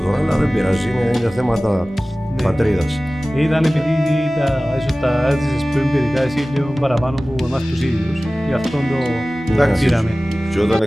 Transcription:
Already playing: fingered electric bass G1, felt piano G3, cello B3
0.31 felt piano G3, closed hi-hat
0.72 felt piano G3, closed hi-hat
1.14 snare, closed hi-hat
1.56 felt piano G3 D5, closed hi-hat
1.97 fingered electric bass A1, felt piano G3 A5, kick, closed hi-hat
2.39 fingered electric bass D2, felt piano D3, cello B3, kick, closed hi-hat
2.81 felt piano D3, closed hi-hat
3.23 felt piano D3, cello A3, closed hi-hat
3.64 cello E4, snare, closed hi-hat
4.06 felt piano D3, closed hi-hat
4.47 fingered electric bass A1, felt piano D3, kick, closed hi-hat
4.89 fingered electric bass D2, felt piano D3, cello D4, kick, closed hi-hat
5.31 felt piano B3, closed hi-hat
5.72 felt piano D3, closed hi-hat
6.14 felt piano B3, snare
6.37 snare
6.56 felt piano D3, high tom
6.77 mid tom
6.97 fingered electric bass B1, felt piano B3, mid tom
7.18 floor tom
7.39 fingered electric bass E2, felt piano E3, kick, crash
7.81 felt piano E3, cello G3, ride
8.22 felt piano E3, cello A3, ride
8.64 felt piano E3, cello B3, snare, ride
9.06 felt piano E3, ride
9.47 fingered electric bass B1, felt piano E3, cello B3, ride
9.88 fingered electric bass E2, felt piano E3, cello G3, kick, ride
10.30 felt piano E3, ride
10.72 felt piano E3, violin section G4, ride

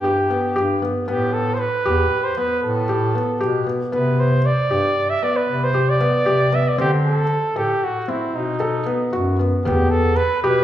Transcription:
Already playing: bass clarinet G2, flugelhorn G4
0.04 felt piano G4
0.30 felt piano B3
0.56 bass clarinet G2, felt piano G4
0.82 felt piano B3
1.08 bass clarinet A2, felt piano B3, flugelhorn G4
1.33 flugelhorn A4
1.54 flugelhorn C5
1.60 flugelhorn B4
1.86 bass clarinet E2, felt piano G4
2.24 flugelhorn C5
2.37 felt piano B3, flugelhorn B4
2.63 bass clarinet A2, flugelhorn A4
2.89 felt piano G4
3.15 felt piano B3
3.41 bass clarinet B2, felt piano G4
3.66 felt piano B3
3.92 bass clarinet C3, felt piano B3, flugelhorn B4
4.20 flugelhorn C5
4.46 flugelhorn D5
4.70 bass clarinet G2, felt piano G4
5.10 flugelhorn E5
5.23 felt piano B3, flugelhorn D5
5.37 flugelhorn B4
5.49 bass clarinet C3
5.64 flugelhorn C5
5.74 felt piano G4
5.90 flugelhorn D5
6.00 felt piano B3
6.26 bass clarinet C3, felt piano G4
6.52 felt piano B3, flugelhorn E5
6.69 flugelhorn D5
6.78 bass clarinet D3, felt piano C4, flugelhorn G4
7.06 flugelhorn A4
7.56 bass clarinet A2, flugelhorn G4, felt piano A4
7.84 flugelhorn F#4
8.08 felt piano C4, flugelhorn E4
8.34 bass clarinet B2, flugelhorn D#4
8.60 felt piano A4
8.86 felt piano B3
9.13 bass clarinet F#2, felt piano F#4
9.39 felt piano B3
9.64 bass clarinet E2, felt piano B3, flugelhorn G4, frame drum
9.90 flugelhorn A4, frame drum
10.17 flugelhorn B4, frame drum
10.43 bass clarinet B2, felt piano G4, flugelhorn B4

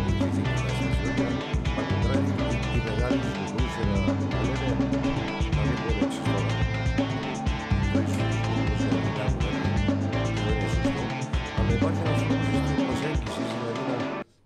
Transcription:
Already playing: picked electric bass G2, ambient pad D3 G3 B3 E4 F#4
0.08 distorted electric guitar E4, kick, shaker
0.21 snare, ride, shaker
0.33 snare, shaker
0.45 picked electric bass B1, distorted electric guitar D4, horn section E4 F#4 G4 D5, ride
0.57 distorted electric guitar A3, high conga, shaker
0.69 distorted electric guitar D4, ride, shaker
0.80 snare, shaker
0.93 kick, ride
1.05 snare, shaker
1.17 distorted electric guitar G3, snare, ride, shaker
1.29 snare, high conga, low conga, shaker
1.41 distorted electric guitar D3, ride
1.54 kick, shaker
1.65 distorted electric guitar E3, ambient pad G5, kick, ride, shaker
1.77 snare, shaker
1.89 picked electric bass G2, ride, high conga
2.02 distorted electric guitar E4, kick, shaker
2.14 snare, ride, shaker
2.26 snare, shaker
2.38 picked electric bass B1, distorted electric guitar D4, horn section E4 F#4 G4 D5, snare, ride
2.50 distorted electric guitar A3, high conga, shaker
2.62 distorted electric guitar D4, ride, shaker
2.75 kick, shaker
2.87 ride
2.99 kick, shaker
3.10 distorted electric guitar G3, snare, ride, shaker
3.23 ride, high conga, shaker
3.34 distorted electric guitar D3, ride
3.47 shaker
3.58 distorted electric guitar E3, kick, ride, shaker
3.71 shaker
3.83 picked electric bass G2, kick, ride, high conga
3.95 distorted electric guitar E4, kick, shaker
4.07 snare, ride, shaker
4.19 snare, shaker
4.31 picked electric bass B1, distorted electric guitar D4, horn section E4 F#4 G4 D5, ride
4.44 distorted electric guitar A3, snare, high conga, shaker
4.56 distorted electric guitar D4, ride, shaker
4.67 snare, low conga, shaker
4.80 snare, ride
4.92 snare, ride, shaker
5.04 distorted electric guitar E3, snare, ride, shaker
5.16 distorted electric guitar D3, snare, high conga, low conga, shaker
5.28 distorted electric guitar E4, ride
5.41 distorted electric guitar E3, kick, shaker
5.53 picked electric bass D2, distorted electric guitar D3, ambient pad A3 C4, kick, ride, shaker
5.65 snare, shaker
5.77 ride, high conga
5.89 distorted electric guitar D4, kick, shaker
6.01 snare, ride, shaker
6.13 snare, shaker
6.25 picked electric bass A1, distorted electric guitar C4, horn section E4 G4 C5 D5, snare, ride
6.38 distorted electric guitar G3, high conga, shaker
6.49 distorted electric guitar C4, ride, shaker
6.62 kick, shaker
6.74 ride
6.86 kick, shaker
6.98 distorted electric guitar F#3, snare, ride, shaker
7.10 ride, high conga, shaker
7.23 distorted electric guitar C3, ride
7.35 shaker
7.47 distorted electric guitar D3, kick, ride, shaker
7.59 shaker
7.71 picked electric bass G2, kick, ride, high conga
7.82 distorted electric guitar D4, kick, shaker
7.95 snare, ride, shaker
8.07 snare, shaker
8.19 picked electric bass A1, distorted electric guitar C4, horn section E4 G4 C5 D5, ride
8.31 distorted electric guitar G3, high conga, shaker
8.44 distorted electric guitar C4, ride, shaker
8.56 snare, shaker
8.67 kick, ride
8.80 snare, shaker
8.91 distorted electric guitar F#3, snare, ride, shaker
9.04 snare, high conga, low conga, shaker
9.16 distorted electric guitar C3, ride
9.28 kick, shaker
9.40 distorted electric guitar D3, kick, ride, shaker
9.52 snare, shaker
9.64 picked electric bass G2, ride, high conga
9.76 distorted electric guitar D4, kick, shaker
9.88 snare, ride, shaker
10.01 snare, shaker
10.13 picked electric bass A1, distorted electric guitar C4, horn section E4 G4 C5 D5, snare, ride
10.24 distorted electric guitar G3, high conga, shaker
10.37 distorted electric guitar C4, ride, shaker
10.49 kick, shaker
10.61 ride
10.73 kick, shaker
10.85 distorted electric guitar F#3, snare, ride, shaker
10.97 ride, high conga, shaker
11.09 distorted electric guitar C3, ride
11.22 shaker
11.33 distorted electric guitar D3, kick, ride, shaker
11.46 shaker
11.57 picked electric bass G2, kick, ride, high conga
11.69 distorted electric guitar D4, kick, low conga, shaker
11.82 snare, ride, shaker
11.94 snare, shaker
12.06 picked electric bass A1, distorted electric guitar C4, horn section E4 G4 C5 D5, ride
12.17 distorted electric guitar G3, snare, high conga, shaker
12.30 distorted electric guitar C4, snare, ride, shaker
12.42 snare, low conga, shaker
12.54 picked electric bass D2, snare, ride
12.66 snare, shaker
12.78 distorted electric guitar F#3, snare, ride, shaker
12.90 snare, high conga, low conga, shaker
13.02 distorted electric guitar C3, ride
13.15 kick, shaker
13.26 ambient pad D3 G3 B3 E4 F#5, distorted electric guitar E3, horn section E4 F#4 G4 D5, ride, downlifter
13.39 snare
13.50 ride
13.63 distorted electric guitar E4
13.75 ride
13.87 snare
14.00 distorted electric guitar D4, snare, ride
14.12 distorted electric guitar A3

